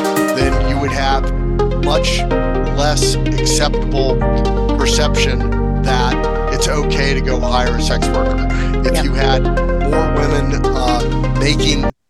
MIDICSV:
0, 0, Header, 1, 7, 480
1, 0, Start_track
1, 0, Tempo, 476190
1, 405, Time_signature, 4, 2, 24, 8
1, 11993, End_track
2, 0, Start_track
2, 0, Title_t, "Synth pluck"
2, 0, Program_c, 0, 84
2, 45, Note_on_c, 0, 67, 104
2, 159, Note_off_c, 0, 67, 0
2, 165, Note_on_c, 0, 63, 76
2, 244, Note_off_c, 0, 63, 0
2, 285, Note_on_c, 0, 75, 76
2, 364, Note_off_c, 0, 75, 0
2, 405, Note_on_c, 0, 65, 92
2, 484, Note_off_c, 0, 65, 0
2, 525, Note_on_c, 0, 72, 93
2, 604, Note_off_c, 0, 72, 0
2, 645, Note_on_c, 0, 72, 73
2, 724, Note_off_c, 0, 72, 0
2, 765, Note_on_c, 0, 77, 71
2, 844, Note_off_c, 0, 77, 0
2, 885, Note_on_c, 0, 72, 81
2, 964, Note_off_c, 0, 72, 0
2, 1126, Note_on_c, 0, 68, 73
2, 1173, Note_off_c, 0, 68, 0
2, 1245, Note_on_c, 0, 72, 74
2, 1324, Note_off_c, 0, 72, 0
2, 1605, Note_on_c, 0, 68, 96
2, 1684, Note_off_c, 0, 68, 0
2, 1725, Note_on_c, 0, 72, 74
2, 1772, Note_off_c, 0, 72, 0
2, 1845, Note_on_c, 0, 65, 92
2, 1924, Note_off_c, 0, 65, 0
2, 1966, Note_on_c, 0, 72, 94
2, 2044, Note_off_c, 0, 72, 0
2, 2085, Note_on_c, 0, 72, 73
2, 2164, Note_off_c, 0, 72, 0
2, 2206, Note_on_c, 0, 77, 73
2, 2284, Note_off_c, 0, 77, 0
2, 2326, Note_on_c, 0, 70, 78
2, 2404, Note_off_c, 0, 70, 0
2, 2565, Note_on_c, 0, 67, 73
2, 2613, Note_off_c, 0, 67, 0
2, 2685, Note_on_c, 0, 70, 73
2, 2764, Note_off_c, 0, 70, 0
2, 3045, Note_on_c, 0, 67, 97
2, 3124, Note_off_c, 0, 67, 0
2, 3165, Note_on_c, 0, 70, 73
2, 3213, Note_off_c, 0, 70, 0
2, 3285, Note_on_c, 0, 63, 95
2, 3364, Note_off_c, 0, 63, 0
2, 3405, Note_on_c, 0, 70, 97
2, 3484, Note_off_c, 0, 70, 0
2, 3525, Note_on_c, 0, 70, 73
2, 3604, Note_off_c, 0, 70, 0
2, 3645, Note_on_c, 0, 72, 75
2, 3724, Note_off_c, 0, 72, 0
2, 3765, Note_on_c, 0, 70, 77
2, 3844, Note_off_c, 0, 70, 0
2, 4005, Note_on_c, 0, 67, 72
2, 4053, Note_off_c, 0, 67, 0
2, 4125, Note_on_c, 0, 70, 73
2, 4204, Note_off_c, 0, 70, 0
2, 4485, Note_on_c, 0, 67, 100
2, 4564, Note_off_c, 0, 67, 0
2, 4606, Note_on_c, 0, 70, 71
2, 4653, Note_off_c, 0, 70, 0
2, 4725, Note_on_c, 0, 62, 95
2, 4804, Note_off_c, 0, 62, 0
2, 4845, Note_on_c, 0, 70, 94
2, 4924, Note_off_c, 0, 70, 0
2, 4966, Note_on_c, 0, 70, 74
2, 5044, Note_off_c, 0, 70, 0
2, 5086, Note_on_c, 0, 74, 75
2, 5164, Note_off_c, 0, 74, 0
2, 5206, Note_on_c, 0, 70, 78
2, 5284, Note_off_c, 0, 70, 0
2, 5445, Note_on_c, 0, 67, 75
2, 5493, Note_off_c, 0, 67, 0
2, 5566, Note_on_c, 0, 70, 74
2, 5644, Note_off_c, 0, 70, 0
2, 5926, Note_on_c, 0, 67, 98
2, 6004, Note_off_c, 0, 67, 0
2, 6045, Note_on_c, 0, 70, 72
2, 6093, Note_off_c, 0, 70, 0
2, 6165, Note_on_c, 0, 63, 96
2, 6244, Note_off_c, 0, 63, 0
2, 6285, Note_on_c, 0, 70, 95
2, 6364, Note_off_c, 0, 70, 0
2, 6406, Note_on_c, 0, 70, 72
2, 6484, Note_off_c, 0, 70, 0
2, 6525, Note_on_c, 0, 75, 72
2, 6604, Note_off_c, 0, 75, 0
2, 6646, Note_on_c, 0, 70, 81
2, 6724, Note_off_c, 0, 70, 0
2, 6886, Note_on_c, 0, 67, 74
2, 6933, Note_off_c, 0, 67, 0
2, 7006, Note_on_c, 0, 70, 74
2, 7084, Note_off_c, 0, 70, 0
2, 7366, Note_on_c, 0, 63, 72
2, 7444, Note_off_c, 0, 63, 0
2, 7486, Note_on_c, 0, 75, 71
2, 7564, Note_off_c, 0, 75, 0
2, 7606, Note_on_c, 0, 82, 75
2, 7720, Note_off_c, 0, 82, 0
2, 7726, Note_on_c, 0, 70, 99
2, 7804, Note_off_c, 0, 70, 0
2, 7845, Note_on_c, 0, 63, 72
2, 7893, Note_off_c, 0, 63, 0
2, 7965, Note_on_c, 0, 75, 73
2, 8013, Note_off_c, 0, 75, 0
2, 8085, Note_on_c, 0, 65, 93
2, 8164, Note_off_c, 0, 65, 0
2, 8206, Note_on_c, 0, 72, 94
2, 8284, Note_off_c, 0, 72, 0
2, 8326, Note_on_c, 0, 72, 73
2, 8404, Note_off_c, 0, 72, 0
2, 8446, Note_on_c, 0, 77, 71
2, 8524, Note_off_c, 0, 77, 0
2, 8565, Note_on_c, 0, 77, 80
2, 8613, Note_off_c, 0, 77, 0
2, 8805, Note_on_c, 0, 68, 75
2, 8853, Note_off_c, 0, 68, 0
2, 8925, Note_on_c, 0, 72, 75
2, 9004, Note_off_c, 0, 72, 0
2, 9285, Note_on_c, 0, 68, 96
2, 9364, Note_off_c, 0, 68, 0
2, 9405, Note_on_c, 0, 72, 74
2, 9453, Note_off_c, 0, 72, 0
2, 9525, Note_on_c, 0, 65, 96
2, 9604, Note_off_c, 0, 65, 0
2, 9646, Note_on_c, 0, 72, 101
2, 9724, Note_off_c, 0, 72, 0
2, 9766, Note_on_c, 0, 72, 74
2, 9844, Note_off_c, 0, 72, 0
2, 9885, Note_on_c, 0, 77, 76
2, 9964, Note_off_c, 0, 77, 0
2, 10005, Note_on_c, 0, 72, 77
2, 10052, Note_off_c, 0, 72, 0
2, 10245, Note_on_c, 0, 67, 75
2, 10293, Note_off_c, 0, 67, 0
2, 10365, Note_on_c, 0, 70, 71
2, 10444, Note_off_c, 0, 70, 0
2, 10725, Note_on_c, 0, 67, 97
2, 10804, Note_off_c, 0, 67, 0
2, 10845, Note_on_c, 0, 70, 73
2, 10892, Note_off_c, 0, 70, 0
2, 10965, Note_on_c, 0, 63, 96
2, 11044, Note_off_c, 0, 63, 0
2, 11085, Note_on_c, 0, 70, 97
2, 11164, Note_off_c, 0, 70, 0
2, 11205, Note_on_c, 0, 70, 73
2, 11284, Note_off_c, 0, 70, 0
2, 11325, Note_on_c, 0, 72, 74
2, 11404, Note_off_c, 0, 72, 0
2, 11445, Note_on_c, 0, 72, 78
2, 11493, Note_off_c, 0, 72, 0
2, 11685, Note_on_c, 0, 67, 73
2, 11733, Note_off_c, 0, 67, 0
2, 11806, Note_on_c, 0, 70, 74
2, 11884, Note_off_c, 0, 70, 0
2, 11993, End_track
3, 0, Start_track
3, 0, Title_t, "Grand piano"
3, 0, Program_c, 1, 0
3, 0, Note_on_c, 1, 55, 78
3, 0, Note_on_c, 1, 63, 70
3, 0, Note_on_c, 1, 70, 85
3, 126, Note_off_c, 1, 55, 0
3, 126, Note_off_c, 1, 63, 0
3, 126, Note_off_c, 1, 70, 0
3, 165, Note_on_c, 1, 55, 94
3, 165, Note_on_c, 1, 75, 101
3, 166, Note_on_c, 1, 63, 83
3, 291, Note_off_c, 1, 55, 0
3, 291, Note_off_c, 1, 63, 0
3, 291, Note_off_c, 1, 75, 0
3, 406, Note_on_c, 1, 60, 67
3, 406, Note_on_c, 1, 68, 63
3, 406, Note_on_c, 1, 77, 75
3, 2297, Note_off_c, 1, 60, 0
3, 2297, Note_off_c, 1, 68, 0
3, 2297, Note_off_c, 1, 77, 0
3, 2325, Note_on_c, 1, 60, 70
3, 2325, Note_on_c, 1, 70, 64
3, 2325, Note_on_c, 1, 75, 74
3, 4216, Note_off_c, 1, 60, 0
3, 4216, Note_off_c, 1, 70, 0
3, 4216, Note_off_c, 1, 75, 0
3, 4245, Note_on_c, 1, 58, 70
3, 4245, Note_on_c, 1, 67, 65
3, 4245, Note_on_c, 1, 74, 76
3, 6136, Note_off_c, 1, 58, 0
3, 6136, Note_off_c, 1, 67, 0
3, 6136, Note_off_c, 1, 74, 0
3, 6166, Note_on_c, 1, 58, 72
3, 6166, Note_on_c, 1, 67, 64
3, 6166, Note_on_c, 1, 75, 76
3, 8057, Note_off_c, 1, 58, 0
3, 8057, Note_off_c, 1, 67, 0
3, 8057, Note_off_c, 1, 75, 0
3, 8086, Note_on_c, 1, 60, 71
3, 8086, Note_on_c, 1, 68, 63
3, 8086, Note_on_c, 1, 77, 77
3, 9977, Note_off_c, 1, 60, 0
3, 9977, Note_off_c, 1, 68, 0
3, 9977, Note_off_c, 1, 77, 0
3, 10005, Note_on_c, 1, 60, 70
3, 10005, Note_on_c, 1, 70, 64
3, 10005, Note_on_c, 1, 75, 78
3, 11897, Note_off_c, 1, 60, 0
3, 11897, Note_off_c, 1, 70, 0
3, 11897, Note_off_c, 1, 75, 0
3, 11925, Note_on_c, 1, 58, 71
3, 11925, Note_on_c, 1, 67, 65
3, 11925, Note_on_c, 1, 74, 80
3, 11993, Note_off_c, 1, 58, 0
3, 11993, Note_off_c, 1, 67, 0
3, 11993, Note_off_c, 1, 74, 0
3, 11993, End_track
4, 0, Start_track
4, 0, Title_t, "Analog synth pad"
4, 0, Program_c, 2, 89
4, 405, Note_on_c, 2, 53, 73
4, 405, Note_on_c, 2, 65, 86
4, 406, Note_on_c, 2, 48, 81
4, 406, Note_on_c, 2, 56, 74
4, 2306, Note_off_c, 2, 48, 0
4, 2306, Note_off_c, 2, 53, 0
4, 2306, Note_off_c, 2, 65, 0
4, 2307, Note_off_c, 2, 56, 0
4, 2325, Note_on_c, 2, 48, 82
4, 2325, Note_on_c, 2, 55, 71
4, 2325, Note_on_c, 2, 58, 73
4, 2325, Note_on_c, 2, 63, 90
4, 4226, Note_off_c, 2, 48, 0
4, 4226, Note_off_c, 2, 63, 0
4, 4245, Note_on_c, 2, 50, 79
4, 4245, Note_on_c, 2, 67, 90
4, 6146, Note_off_c, 2, 50, 0
4, 6166, Note_on_c, 2, 51, 82
4, 8045, Note_off_c, 2, 55, 0
4, 8045, Note_off_c, 2, 58, 0
4, 8047, Note_off_c, 2, 67, 0
4, 8066, Note_off_c, 2, 51, 0
4, 8085, Note_on_c, 2, 53, 74
4, 8085, Note_on_c, 2, 56, 73
4, 8085, Note_on_c, 2, 65, 90
4, 8086, Note_on_c, 2, 48, 80
4, 9986, Note_off_c, 2, 48, 0
4, 9986, Note_off_c, 2, 53, 0
4, 9986, Note_off_c, 2, 56, 0
4, 9986, Note_off_c, 2, 65, 0
4, 10005, Note_on_c, 2, 58, 74
4, 10006, Note_on_c, 2, 48, 80
4, 10006, Note_on_c, 2, 55, 74
4, 10006, Note_on_c, 2, 63, 91
4, 11906, Note_off_c, 2, 48, 0
4, 11906, Note_off_c, 2, 63, 0
4, 11925, Note_on_c, 2, 67, 89
4, 11926, Note_on_c, 2, 50, 81
4, 11993, Note_off_c, 2, 50, 0
4, 11993, Note_off_c, 2, 55, 0
4, 11993, Note_off_c, 2, 58, 0
4, 11993, Note_off_c, 2, 67, 0
4, 11993, End_track
5, 0, Start_track
5, 0, Title_t, "Detuned saw bass"
5, 0, Program_c, 3, 39
5, 406, Note_on_c, 3, 29, 81
5, 2302, Note_off_c, 3, 29, 0
5, 2325, Note_on_c, 3, 27, 83
5, 4221, Note_off_c, 3, 27, 0
5, 4245, Note_on_c, 3, 31, 82
5, 6141, Note_off_c, 3, 31, 0
5, 6165, Note_on_c, 3, 27, 82
5, 8061, Note_off_c, 3, 27, 0
5, 8085, Note_on_c, 3, 29, 83
5, 9982, Note_off_c, 3, 29, 0
5, 10006, Note_on_c, 3, 27, 84
5, 11902, Note_off_c, 3, 27, 0
5, 11925, Note_on_c, 3, 31, 85
5, 11993, Note_off_c, 3, 31, 0
5, 11993, End_track
6, 0, Start_track
6, 0, Title_t, "Impact"
6, 0, Program_c, 4, 103
6, 406, Note_on_c, 4, 60, 67
6, 2326, Note_off_c, 4, 60, 0
6, 11993, End_track
7, 0, Start_track
7, 0, Title_t, "Drums"
7, 46, Note_on_c, 9, 42, 27
7, 46, Note_on_c, 9, 82, 32
7, 146, Note_off_c, 9, 42, 0
7, 147, Note_off_c, 9, 82, 0
7, 165, Note_on_c, 9, 46, 87
7, 166, Note_on_c, 9, 82, 81
7, 266, Note_off_c, 9, 46, 0
7, 267, Note_off_c, 9, 82, 0
7, 285, Note_on_c, 9, 42, 55
7, 286, Note_on_c, 9, 82, 34
7, 386, Note_off_c, 9, 42, 0
7, 387, Note_off_c, 9, 82, 0
7, 405, Note_on_c, 9, 49, 75
7, 506, Note_off_c, 9, 49, 0
7, 11993, End_track
0, 0, End_of_file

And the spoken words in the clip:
then you would have much less acceptable perception that it's okay to go hire a sex worker. If yeah. you had more women uh, making